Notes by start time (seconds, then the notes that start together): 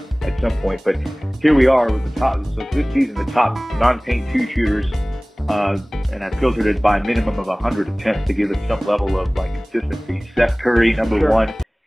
0.11 kick, muted conga
0.21 G1 A4 B4 F5, kick, closed hi-hat, tambourine, low conga
0.38 F#1, muted clean electric guitar stroke, kick, tambourine
0.49 G1 G#4 A#4 E5, kick, closed hi-hat, tambourine
0.60 A4 B4 F5
0.66 snare, muted conga
0.78 closed hi-hat, tambourine
0.94 D2, muted clean electric guitar stroke, tambourine
1.05 G2, muted clean electric guitar stroke, snare, closed hi-hat, tambourine, muted conga, high conga
1.22 G2, muted clean electric guitar stroke
1.33 closed hi-hat, tambourine, low conga
1.48 G1 A4 B4 G5, tambourine, high conga
1.60 muted clean electric guitar stroke, kick, closed hi-hat, tambourine, muted conga
1.77 tambourine, muted conga
1.88 B1 A4 B4 G5, kick, open hi-hat
2.05 muted clean electric guitar stroke, snare, tambourine, high conga
2.16 B1, muted clean electric guitar stroke, snare, closed hi-hat, tambourine
2.31 muted clean electric guitar stroke, kick
2.43 G#1, closed hi-hat, tambourine, low conga
2.60 A4 B4 G5
2.71 A1 F#4 B4 D#5, kick, closed hi-hat, tambourine, muted conga
2.82 G4 C5 E5
2.89 snare, muted conga
3.00 closed hi-hat, tambourine
3.16 C2 E4, muted clean electric guitar stroke, tambourine
3.27 A2, muted clean electric guitar stroke, snare, closed hi-hat, tambourine, muted conga, high conga
3.44 A2, muted clean electric guitar stroke, muted conga
3.55 E4, closed hi-hat, tambourine, low conga
3.70 A1 G4 C5 E5, tambourine, high conga
3.82 muted clean electric guitar stroke, kick, closed hi-hat, tambourine
3.99 muted clean electric guitar stroke, tambourine
4.09 C2 G4 C5 E5, kick, open hi-hat
4.26 G4 C5 E5, snare, high conga
4.37 muted clean electric guitar stroke, snare, closed hi-hat, tambourine
4.56 kick
4.65 A1 G4 C5 E5, kick, closed hi-hat, tambourine, low conga
4.82 F#1, muted clean electric guitar stroke, kick, tambourine
4.92 G1 A4 B4 F5, kick, closed hi-hat, tambourine, muted conga
5.11 snare
5.22 closed hi-hat, tambourine
5.38 D2, muted clean electric guitar stroke, tambourine
5.48 G2, muted clean electric guitar stroke, snare, closed hi-hat, tambourine, muted conga, high conga
5.64 G2, muted clean electric guitar stroke, muted conga
5.75 closed hi-hat, tambourine, low conga
5.92 G1 A4 B4 G5, high conga
6.03 muted clean electric guitar stroke, kick, closed hi-hat, tambourine, muted conga
6.21 tambourine, muted conga
6.32 A1 A4 B4 G5, kick, open hi-hat
6.49 muted clean electric guitar stroke, snare, high conga
6.60 A1, muted clean electric guitar stroke, snare, closed hi-hat, tambourine
6.76 muted clean electric guitar stroke, kick, muted conga
6.87 F#1, closed hi-hat, tambourine, low conga
7.05 A4 B4 G5, tambourine
7.15 G1 A4 B4 F5, kick, closed hi-hat, tambourine
7.33 snare
7.44 closed hi-hat, tambourine
7.60 A1, muted clean electric guitar stroke, tambourine
7.70 G2, muted clean electric guitar stroke, snare, closed hi-hat, tambourine, high conga
7.86 G2, muted clean electric guitar stroke, muted conga
7.98 closed hi-hat, tambourine, low conga
8.14 G1 A4 B4 F5, tambourine, high conga
8.25 muted clean electric guitar stroke, kick, closed hi-hat, tambourine
8.42 muted clean electric guitar stroke, tambourine, muted conga
8.53 A1 A4 B4 F5, kick, open hi-hat
8.70 A4 B4 F5, snare, tambourine, high conga
8.80 muted clean electric guitar stroke, snare, closed hi-hat, tambourine
8.99 kick
9.07 G1 A4 B4 F5, kick, closed hi-hat, tambourine, low conga
9.25 F#1, muted clean electric guitar stroke, kick
9.36 G1 A4 B4 F5, kick, closed hi-hat, tambourine
9.54 snare, muted conga
9.64 closed hi-hat, tambourine
9.80 D2, muted clean electric guitar stroke
9.92 G2, muted clean electric guitar stroke, snare, closed hi-hat, tambourine, muted conga, high conga
10.09 G2, muted clean electric guitar stroke
10.20 closed hi-hat, tambourine, low conga
10.37 G1 A4 B4 G5, tambourine, high conga
10.48 muted clean electric guitar stroke, kick, closed hi-hat, tambourine, muted conga
10.65 tambourine
10.76 A1 A4 B4 G5, kick, open hi-hat
10.92 muted clean electric guitar stroke, snare, tambourine, high conga
11.04 B1, muted clean electric guitar stroke, snare, closed hi-hat, tambourine
11.20 muted clean electric guitar stroke, kick, muted conga
11.31 G#1, closed hi-hat, tambourine, low conga
11.48 A4 B4 G5, tambourine
11.59 closed hi-hat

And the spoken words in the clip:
at some point, but here we are with the top. So this season, the top non-paint two shooters, uh, and I filtered it by a minimum of 100 attempts to give it some level of like consistency. Seth Curry, number sure. one,